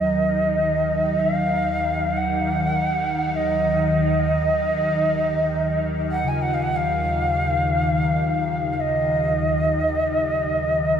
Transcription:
Already playing: ambient pad D#2 D#3, singing bowl F#3, native american-style wooden flute D#5
1.19 native american-style wooden flute F5
2.16 native american-style wooden flute F#5
3.35 native american-style wooden flute D#5
6.11 native american-style wooden flute F#5
6.24 singing bowl C#3, native american-style wooden flute G#5
6.41 native american-style wooden flute F#5
6.53 native american-style wooden flute F5
6.62 native american-style wooden flute F#5
6.76 native american-style wooden flute F5
8.73 native american-style wooden flute F5
8.80 native american-style wooden flute D#5

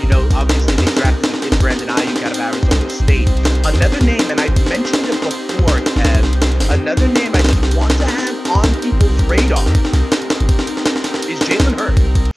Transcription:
Already playing: analog synth pad C4 D#4 G4 A#4
0.03 808-style bass G1
0.12 808-style bass C2, kick, ride
0.31 kick, ride
0.41 ride
0.49 snare, ride
0.60 ride
0.68 808-style bass G1, snare, ride
0.77 808-style bass F2, snare, ride
0.87 snare, ride
0.97 snare, ride
1.04 808-style bass C2, snare, ride
1.24 snare, ride
1.34 snare
1.42 snare, ride
1.52 808-style bass G1, snare, ride
1.60 analog synth pad C5, kick, ride
1.70 snare
1.79 ride
1.89 snare
1.97 snare, ride
2.07 snare
2.16 snare, ride
2.26 snare
2.34 ride
2.53 snare, ride
2.63 kick
2.71 808-style bass C2, snare, ride
2.81 ride
2.90 ride
3.00 808-style bass G1
3.08 808-style bass C2, kick, ride
3.27 kick, ride
3.37 ride
3.45 snare, ride
3.55 ride
3.64 808-style bass G1, open hi-hat
3.74 808-style bass F2, snare
3.82 kick, ride
3.92 snare
4.01 808-style bass C2, snare, ride
4.19 snare, ride
4.29 ride
4.38 snare, ride
4.48 808-style bass G1, ride
4.56 kick, ride
4.66 snare
4.75 ride
4.85 snare
4.93 snare, ride
5.04 snare
5.12 snare, ride
5.22 snare
5.31 ride
5.49 snare, ride
5.59 kick
5.67 808-style bass C2, snare, ride
5.78 ride
5.86 snare, ride
5.96 808-style bass G1, snare
6.05 808-style bass C2, snare, ride
6.15 kick, ride
6.23 snare
6.33 ride
6.42 snare, ride
6.52 ride
6.60 808-style bass G1, snare, open hi-hat
6.70 808-style bass F2, snare
6.97 808-style bass C2, snare, ride
7.15 snare, ride
7.26 ride
7.34 808-style bass C2, snare, ride
7.39 snare, ride
7.44 snare, ride
7.48 snare, ride
7.53 analog synth pad A#4, kick, ride
7.63 snare
7.71 ride
7.81 snare
7.90 snare, ride
8.00 snare
8.08 snare, ride
8.18 snare
8.27 ride
8.45 snare, ride
8.55 kick
8.64 808-style bass C2, snare, ride
8.74 ride
8.82 ride
8.92 808-style bass G1
9.01 808-style bass C2, kick, ride
9.19 kick, ride
9.29 ride
9.38 snare, ride
9.48 ride
9.56 808-style bass G1, open hi-hat
9.66 808-style bass F2, snare
9.75 kick, ride
9.85 snare
9.93 808-style bass C2, snare, ride
10.12 snare, ride
10.22 ride
10.30 snare, ride
10.40 808-style bass G1, ride
10.49 kick, ride
10.59 snare
10.67 ride
10.77 snare
10.86 snare, ride
10.96 snare
11.04 snare, ride
11.14 snare
11.22 ride
11.41 snare, ride
11.51 snare, ride
11.60 808-style bass C2, snare, ride
11.70 ride
11.78 ride
11.89 808-style bass G1
11.97 808-style bass C2, kick, ride
12.15 kick, ride
12.25 ride

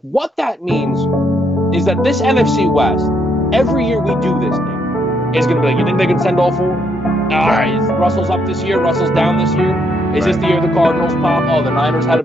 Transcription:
0.69 ambient pad F#2 F#3 A3 C#4, synth keys C#3 F#3 A3 C#4, upright piano A3 A4
1.13 upright piano C#4 C#5
1.56 upright piano A3 A4
1.98 upright piano B3 B4
2.20 upright piano A3 A4
2.38 ambient pad D2 D3 E4, synth keys D3 E3 A3 D4, upright piano A3 A4
2.82 upright piano F#3 F#4
3.67 upright piano E3 E4
4.07 ambient pad B2 B3 D4 F#4, synth keys D3 F#3 B3 D4, upright piano B3 B4
4.51 upright piano D4 D5
4.94 upright piano A3 A4
5.36 upright piano B3 B4
5.57 upright piano A3 A4
5.76 ambient pad C#2 C#3 G#3 F4, synth keys C#3 F3 G#3 C#4, upright piano G#3 G#4
6.21 upright piano F3 F4
7.04 synth keys C#3 F3 G#3 C#4, upright piano F3 F4
7.45 ambient pad F#2 A3 F#4, synth keys C#3 F#3 A3 C#4, upright piano A3 A4
7.89 upright piano C#4 C#5
8.32 upright piano A3 A4
8.74 upright piano B3 B4
8.96 upright piano A3 A4
9.14 ambient pad D2 D3 E4, synth keys D3 E3 A3 D4, upright piano A3 A4
9.58 upright piano F#3 F#4
10.43 upright piano E3 E4
10.83 ambient pad B2 B3 D4 F#4, synth keys D3 F#3 B3 D4, upright piano B3 B4
11.27 upright piano D4 D5
11.70 upright piano A3 A4
12.12 upright piano B3 B4

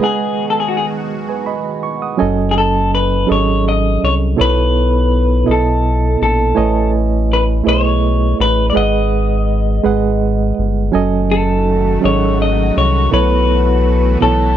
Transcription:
Already playing: analog synth pad B3 G#4
0.00 analog synth pad D#3 F#4, reed electric piano G#3 G#4 B4 D#5 F#5, clean electric guitar G#4
0.50 clean electric guitar A4
0.60 clean electric guitar G#4
0.68 clean electric guitar F#4
0.77 clean electric guitar G#4
1.29 reed electric piano B4 G#5
1.46 reed electric piano D#5 B5
1.83 reed electric piano C#6
2.02 reed electric piano F#5 D#6
2.17 analog synth bass F#1, reed electric piano F#3 C#4 A4 D#5 G#5
2.51 clean electric guitar G#4
2.58 clean electric guitar A4
2.95 clean electric guitar B4
3.27 analog synth bass G#1, reed electric piano F#3 C#4 G#4 A4 D#5
3.32 clean electric guitar C#5
3.69 clean electric guitar D#5
4.03 analog synth bass C2, clean electric guitar C#5
4.36 reed electric piano B2 B3 E4 A4 C#5
4.40 analog synth bass B1, clean electric guitar B4
5.44 reed electric piano B2 B3 E4 A4 D#5
5.49 analog synth bass B1, clean electric guitar A4
6.22 analog synth bass A#1, clean electric guitar A4
6.55 analog synth bass A1, reed electric piano A3 E4 B4 C#5 D#5 G#5
7.33 clean electric guitar B4
7.64 analog synth bass B1, reed electric piano A3 E4 G#4 B4 C#5 D#5
7.69 clean electric guitar C#5
8.40 analog synth bass A1, clean electric guitar B4
8.70 reed electric piano G#3, clean electric guitar D5
8.74 analog synth bass G#1, reed electric piano G#4 B4 D#5 F#5, clean electric guitar D#5
9.83 analog synth bass G#1, reed electric piano G#3 G#4 B4 D#5 F#5
10.59 analog synth bass G1
10.92 analog synth bass F#1, analog synth pad D#3 F#3 A3 F#4, reed electric piano F#3 C#4 A4 D#5 G#5
11.31 clean electric guitar A4
12.01 analog synth bass G#1, reed electric piano F#3 C#4 G#4 A4 D#5
12.05 clean electric guitar C#5
12.42 clean electric guitar D#5
12.77 analog synth bass C2, clean electric guitar C#5
13.10 analog synth bass B1, reed electric piano B2 B3 E4 A4 C#5, analog synth pad E3 A3, clean electric guitar B4
13.15 analog synth pad B3
14.20 analog synth bass B1, reed electric piano B2 B3 E4 A4 C#5, clean electric guitar A4

